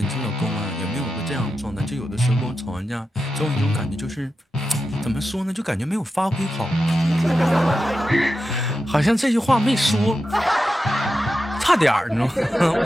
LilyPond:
<<
  \new Staff \with { instrumentName = "Distorted electric guitar" } { \clef bass \time 4/4 \key cis \minor \tempo 4 = 76 cis,8 e,4~ e,16 cis,8 cis,8 b,16 cis,8 r8 | cis,8 gis,16 cis,8 r8 cis,16 cis,16 cis,8 r4 r16 | cis,8 e,4~ e,16 cis,8 cis,8 b,16 cis,8 r8 | cis,8 gis,16 cis,8 r8 cis,16 cis,16 cis,8 r4 r16 | }
  \new Staff \with { instrumentName = "Distorted electric guitar" } { \clef bass \time 4/4 \key cis \minor cis,8 e,4~ e,16 cis,8 cis,8 b,16 cis,8 r8 | cis,8 gis,16 cis,8 r8 cis,16 cis,16 cis,8 r4 r16 | cis,8 e,4~ e,16 cis,8 cis,8 b,16 cis,8 r8 | cis,8 gis,16 cis,8 r8 cis,16 cis,16 cis,8 r4 r16 | }
>>